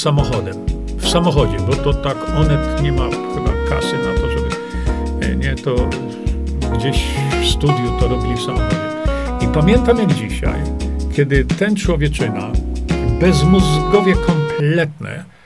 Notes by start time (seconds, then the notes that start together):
Already playing: F#3 A#3 C#4 E4 G#4
0.17 F#1 F#3 A#3 C#4 E4 G#4, kick, closed hi-hat, maracas
0.33 finger snap, cross-stick, closed hi-hat, maracas
0.52 maracas
0.68 G#1, kick, closed hi-hat
0.88 closed hi-hat, maracas
1.02 F#3 A#3 C#4 E4 G4, closed hi-hat, maracas
1.13 G#4
1.23 closed hi-hat, maracas
1.37 F#1, kick, closed hi-hat
1.42 E4
1.58 F#2, closed hi-hat, maracas
1.71 F#1, finger snap, cross-stick, closed hi-hat, maracas
1.78 C#4
1.92 kick, maracas
2.07 cross-stick, open hi-hat, maracas
2.14 D#4
2.26 A#1, closed hi-hat, maracas
2.42 B1 F#3 B3 C#4 D#4 A#4, kick, closed hi-hat, maracas
2.62 closed hi-hat, maracas
2.77 F4, closed hi-hat, maracas
2.97 F#3 B3 C#4 D#4 A#4, kick, closed hi-hat, maracas
3.11 finger snap, cross-stick, closed hi-hat, maracas
3.15 F#4
3.30 C#2, closed hi-hat, maracas
3.47 C#2 A#4, kick, closed hi-hat
3.66 closed hi-hat, maracas
3.81 F#3 B3 C#4 D#4, closed hi-hat, maracas
3.85 A#4
4.03 C#2, maracas
4.17 C#2, kick, closed hi-hat
4.37 closed hi-hat, maracas
4.50 finger snap, cross-stick, closed hi-hat, maracas
4.70 B1, maracas
4.86 C#2 G#3 B3 D#4 F4 A#4, kick, cross-stick, closed hi-hat, maracas
5.06 closed hi-hat, maracas
5.22 C#2, closed hi-hat, maracas
5.43 closed hi-hat, maracas
5.57 closed hi-hat, maracas
5.77 D#2 G#3 B3 D#4 F4 A#4, kick, closed hi-hat, maracas
5.92 finger snap, cross-stick, closed hi-hat, maracas
6.11 maracas
6.26 C#2, kick, closed hi-hat
6.47 closed hi-hat, maracas
6.61 G#3 B3 D#4 F4 G#4, closed hi-hat, maracas
6.72 A#4
6.81 G#3 F4, maracas
6.96 C#2 C#4 A#4, kick, closed hi-hat
7.15 C#3 B3 G#4, closed hi-hat, maracas
7.30 C#2 F4, finger snap, cross-stick, closed hi-hat, maracas
7.50 kick, maracas
7.66 F#4, cross-stick, closed hi-hat, maracas
7.85 A#1, closed hi-hat, maracas
8.01 B1 F#3 B3 C#4 D#4 G4, kick, closed hi-hat, maracas
8.11 G#4
8.21 maracas
8.36 closed hi-hat
8.56 B1 D#4, kick, closed hi-hat, maracas
8.70 finger snap, snare, closed hi-hat, maracas
8.73 finger snap
8.90 closed hi-hat, maracas
9.05 A#1 C#4, kick, closed hi-hat
9.25 B3, closed hi-hat, maracas
9.40 B1 F#3 B3 C#4 D#4 F#4, closed hi-hat, maracas
9.61 maracas
9.75 C#2, kick, closed hi-hat, maracas
9.96 snare, closed hi-hat, maracas
10.09 finger snap, snare, closed hi-hat, maracas
10.29 B1, closed hi-hat, maracas
10.45 C#2 F#3 B3 C#4 D#4 F#4, kick, snare, open hi-hat
10.54 G#4
10.65 closed hi-hat, maracas
10.80 C#2, closed hi-hat, maracas
11.00 maracas
11.15 closed hi-hat
11.34 B1, kick, closed hi-hat, maracas
11.49 finger snap, snare, closed hi-hat, maracas
11.51 finger snap
11.69 closed hi-hat, maracas
11.85 A#1, kick, closed hi-hat
12.05 closed hi-hat, maracas
12.19 F#3 B3 C#4 D#4 F4, closed hi-hat, maracas
12.28 F#4
12.40 maracas
12.54 B1, kick, closed hi-hat, maracas
12.76 closed hi-hat, maracas
12.89 C#2 F3 B3 C#4 D#4 F4 G#4, finger snap, snare, closed hi-hat, maracas
13.08 kick, maracas
13.25 F#4, snare, closed hi-hat
13.44 closed hi-hat, maracas
13.59 F#1 F#3 A#3 C#4 E4 G#4, kick, closed hi-hat, maracas
13.79 closed hi-hat, maracas
13.94 closed hi-hat
14.14 F#1 A#4, kick, closed hi-hat, maracas
14.27 finger snap, snare, closed hi-hat, maracas
14.49 maracas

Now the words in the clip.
samochodem w samochodzie, bo to tak Onet nie ma chyba kasy na to, żeby e, nie, to gdzieś w studiu to robili w samochodzie. I pamiętam jak dzisiaj, kiedy ten człowieczyna, bezmózgowie kompletne,